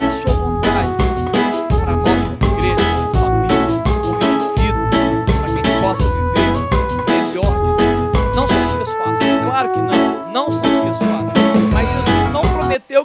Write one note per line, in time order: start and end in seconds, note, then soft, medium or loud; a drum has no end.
0.00 0.29 A4 medium
0.10 muted clean electric guitar stroke soft
0.10 closed hi-hat soft
0.27 0.62 E1 loud
0.27 0.83 G#4 medium
0.27 kick loud
0.27 closed hi-hat medium
0.45 0.55 E2 medium
0.45 0.55 B2 soft
0.62 0.81 F#1 medium
0.62 0.73 G#3 medium
0.62 0.75 G#3 medium
0.62 0.73 B3 medium
0.62 0.77 B3 medium
0.62 0.76 B3 medium
0.62 0.73 E4 medium
0.62 0.77 E4 medium
0.62 0.76 E4 medium
0.62 0.77 G#4 medium
0.62 closed hi-hat medium
0.80 0.90 E2 medium
0.80 0.90 B2 medium
0.80 1.36 F#4 medium
0.80 closed hi-hat soft
0.99 kick loud
0.99 cross-stick loud
0.99 closed hi-hat medium
1.16 1.26 E2 medium
1.16 1.27 B2 medium
1.16 closed hi-hat soft
1.33 1.44 G#3 medium
1.33 1.46 G#3 medium
1.33 1.48 B3 medium
1.33 1.44 B3 medium
1.33 1.47 B3 medium
1.33 1.44 E4 medium
1.33 1.49 E4 medium
1.33 1.70 E4 medium
1.33 1.47 E4 medium
1.33 1.49 G#4 loud
1.33 closed hi-hat medium
1.53 1.60 E4 soft
1.53 1.60 G#4 soft
1.53 closed hi-hat medium
1.70 2.05 E1 medium
1.70 1.80 G#4 medium
1.70 kick loud
1.70 closed hi-hat medium
1.78 1.87 A4 medium
1.86 1.98 E2 medium
1.86 1.98 B2 medium
1.86 1.95 E4 soft
1.86 2.16 G#4 medium
1.86 1.95 G#4 soft
2.05 2.24 F#1 medium
2.05 2.16 G#3 medium
2.05 2.18 G#3 medium
2.05 2.20 B3 medium
2.05 2.16 B3 medium
2.05 2.19 B3 medium
2.05 2.16 E4 medium
2.05 2.20 E4 medium
2.05 2.19 E4 medium
2.05 2.20 G#4 medium
2.05 closed hi-hat medium
2.24 2.34 E2 medium
2.24 2.34 B2 medium
2.24 muted clean electric guitar stroke soft
2.41 2.76 G#1 medium
2.41 3.10 G#4 medium
2.41 kick loud
2.41 cross-stick loud
2.41 closed hi-hat medium
2.60 2.70 E2 medium
2.60 2.70 B2 medium
2.60 closed hi-hat soft
2.77 2.96 E1 medium
2.77 2.88 G#3 medium
2.77 2.90 G#3 medium
2.77 2.91 B3 medium
2.77 2.88 B3 medium
2.77 2.91 B3 medium
2.77 2.92 E4 medium
2.77 2.88 E4 medium
2.77 2.91 E4 loud
2.77 2.92 G#4 loud
2.77 open hi-hat medium
2.96 3.06 E2 medium
2.96 3.06 B2 medium
2.96 closed hi-hat soft
3.14 3.48 A1 loud
3.14 3.69 F#4 medium
3.14 kick loud
3.14 closed hi-hat medium
3.32 3.41 A2 medium
3.32 3.41 E3 medium
3.49 3.67 B1 medium
3.49 3.61 A3 medium
3.49 3.59 A3 medium
3.49 3.63 C#4 medium
3.49 3.60 C#4 medium
3.49 3.62 C#4 medium
3.49 3.63 E4 medium
3.49 3.60 E4 medium
3.49 3.62 E4 medium
3.49 3.64 A4 medium
3.49 closed hi-hat medium
3.67 3.77 A2 medium
3.67 3.77 E3 medium
3.67 3.89 E4 medium
3.67 closed hi-hat soft
3.85 4.58 G#4 loud
3.85 kick loud
3.85 cross-stick loud
3.85 closed hi-hat medium
4.03 4.13 A2 medium
4.03 4.13 E3 medium
4.03 closed hi-hat soft
4.21 4.31 A3 medium
4.21 4.33 A3 medium
4.21 4.35 C#4 medium
4.21 4.31 C#4 medium
4.21 4.34 C#4 medium
4.21 4.31 E4 medium
4.21 4.35 E4 medium
4.21 4.34 E4 medium
4.21 4.35 A4 medium
4.21 closed hi-hat medium
4.39 4.46 E4 soft
4.39 4.46 A4 soft
4.39 closed hi-hat medium
4.57 4.91 A1 medium
4.57 5.25 A4 loud
4.57 kick loud
4.57 closed hi-hat medium
4.75 4.84 A2 medium
4.75 4.84 E3 medium
4.75 4.82 E4 soft
4.75 4.82 A4 soft
4.92 5.02 A3 medium
4.92 5.04 A3 medium
4.92 5.06 C#4 medium
4.92 5.02 C#4 medium
4.92 5.05 C#4 medium
4.92 5.06 E4 medium
4.92 5.02 E4 medium
4.92 5.05 E4 medium
4.92 5.07 A4 medium
4.92 closed hi-hat medium
5.10 5.20 A2 soft
5.10 5.20 E3 soft
5.10 muted clean electric guitar stroke soft
5.27 5.62 C#2 medium
5.27 5.96 A4 loud
5.27 kick loud
5.27 cross-stick loud
5.27 closed hi-hat medium
5.47 5.56 A2 medium
5.47 5.56 E3 medium
5.47 closed hi-hat soft
5.64 5.82 B1 medium
5.64 5.74 A3 medium
5.64 5.76 A3 medium
5.64 5.78 C#4 medium
5.64 5.74 C#4 medium
5.64 5.77 C#4 medium
5.64 5.74 E4 medium
5.64 5.78 E4 medium
5.64 5.77 E4 loud
5.64 5.78 A4 medium
5.64 open hi-hat medium
5.82 5.92 A2 medium
5.82 5.92 E3 medium
5.82 closed hi-hat soft
5.94 6.02 C#5 medium
5.99 6.34 E1 medium
5.99 6.57 B4 loud
5.99 kick loud
5.99 closed hi-hat medium
6.19 6.28 E2 medium
6.19 6.28 B2 medium
6.35 6.53 F#1 medium
6.35 6.48 G#3 medium
6.35 6.46 G#3 medium
6.35 6.49 B3 medium
6.35 6.46 B3 medium
6.35 6.48 B3 medium
6.35 6.50 E4 medium
6.35 6.46 E4 medium
6.35 6.49 E4 medium
6.35 6.50 G#4 medium
6.35 closed hi-hat medium
6.54 6.64 E2 medium
6.54 6.64 B2 medium
6.54 6.75 C#5 loud
6.54 closed hi-hat medium
6.72 7.17 B4 loud
6.72 kick loud
6.72 cross-stick loud
6.72 closed hi-hat medium
6.89 7.00 E2 medium
6.89 7.00 B2 medium
6.89 closed hi-hat soft
7.07 7.19 G#3 medium
7.07 7.18 G#3 medium
7.07 7.21 B3 medium
7.07 7.20 B3 medium
7.07 7.18 B3 medium
7.07 7.21 E4 medium
7.07 7.18 E4 medium
7.07 7.20 E4 medium
7.07 7.21 G#4 loud
7.07 closed hi-hat medium
7.25 7.32 E4 soft
7.25 7.32 G#4 soft
7.25 closed hi-hat medium
7.43 7.77 E1 medium
7.43 8.11 G#4 loud
7.43 kick loud
7.43 closed hi-hat medium
7.61 7.71 E2 medium
7.61 7.71 B2 medium
7.61 7.68 E4 soft
7.61 7.68 G#4 soft
7.78 7.96 F#1 medium
7.78 7.91 G#3 medium
7.78 7.89 G#3 medium
7.78 7.92 B3 medium
7.78 7.91 B3 medium
7.78 7.90 B3 medium
7.78 7.92 E4 medium
7.78 7.90 E4 medium
7.78 7.92 E4 medium
7.78 7.93 G#4 medium
7.78 closed hi-hat medium
7.97 8.07 E2 medium
7.97 8.07 B2 medium
7.97 muted clean electric guitar stroke soft
8.14 8.48 G#1 medium
8.14 8.83 B4 loud
8.14 kick loud
8.14 cross-stick loud
8.14 closed hi-hat medium
8.33 8.43 E2 medium
8.33 8.43 B2 medium
8.33 closed hi-hat soft
8.49 8.68 E1 medium
8.49 8.62 G#3 medium
8.49 8.61 G#3 medium
8.49 8.64 B3 medium
8.49 8.63 B3 loud
8.49 8.61 B3 medium
8.49 8.64 E4 medium
8.49 8.63 E4 loud
8.49 8.61 E4 medium
8.49 8.64 G#4 loud
8.49 open hi-hat medium
8.68 8.79 E2 medium
8.68 8.79 B2 medium
8.68 closed hi-hat soft
8.87 9.54 A4 loud
9.05 9.14 A2 medium
9.05 9.14 E3 medium
9.21 9.33 A3 medium
9.21 9.32 A3 medium
9.21 9.35 C#4 medium
9.21 9.34 C#4 medium
9.21 9.32 C#4 medium
9.21 9.35 E4 medium
9.21 9.34 E4 loud
9.21 9.32 E4 medium
9.21 9.36 A4 medium
9.40 9.49 A2 medium
9.40 9.49 E3 medium
9.61 10.09 F#4 medium
9.75 9.85 A2 medium
9.75 9.85 E3 medium
9.91 10.05 A3 medium
9.91 10.03 A3 medium
9.91 10.06 C#4 medium
9.91 10.03 C#4 medium
9.91 10.06 C#4 loud
9.91 10.07 E4 medium
9.91 10.03 E4 medium
9.91 10.06 E4 loud
9.91 10.07 A4 medium
10.11 10.18 E4 soft
10.11 11.34 E4 medium
10.11 10.18 A4 soft
10.47 10.57 A2 medium
10.47 10.57 E3 medium
10.47 10.54 E4 soft
10.47 10.54 A4 soft
10.63 10.77 A3 medium
10.63 10.75 A3 medium
10.63 10.78 C#4 medium
10.63 10.77 C#4 medium
10.63 10.75 C#4 medium
10.63 10.78 E4 medium
10.63 10.77 E4 medium
10.63 10.75 E4 medium
10.63 10.78 A4 medium
10.82 10.92 A2 medium
10.82 10.92 E3 soft
11.01 snare medium
11.19 11.28 A2 medium
11.19 11.29 E3 medium
11.35 11.48 A3 medium
11.35 11.46 A3 medium
11.35 11.49 C#4 medium
11.35 11.48 C#4 loud
11.35 11.46 C#4 medium
11.35 11.50 E4 medium
11.35 11.46 E4 medium
11.35 11.49 E4 loud
11.35 11.50 A4 medium
11.35 11.74 C#5 loud
11.35 snare medium
11.54 11.64 A2 medium
11.54 11.64 E3 medium
11.54 snare medium
11.71 12.06 E1 loud
11.71 12.08 B4 loud
11.71 kick loud
11.71 crash medium
11.90 12.00 E2 medium
11.90 12.00 B2 medium
11.90 closed hi-hat soft
12.06 12.26 F#1 medium
12.06 12.19 E3 medium
12.06 12.19 G#3 medium
12.06 12.18 G#3 medium
12.06 12.21 B3 medium
12.06 12.20 B3 loud
12.06 12.18 B3 medium
12.06 12.21 E4 medium
12.06 12.20 E4 medium
12.06 12.18 E4 medium
12.06 12.22 G#4 medium
12.06 12.24 G#4 medium
12.06 closed hi-hat medium
12.25 12.36 E2 medium
12.25 12.36 B2 medium
12.25 12.37 C#3 medium
12.43 12.55 B2 medium
12.43 12.75 F#4 loud
12.43 kick loud
12.43 cross-stick loud
12.43 closed hi-hat medium
12.61 12.72 E2 medium
12.61 12.72 B2 medium
12.61 12.73 C#3 medium
12.61 closed hi-hat medium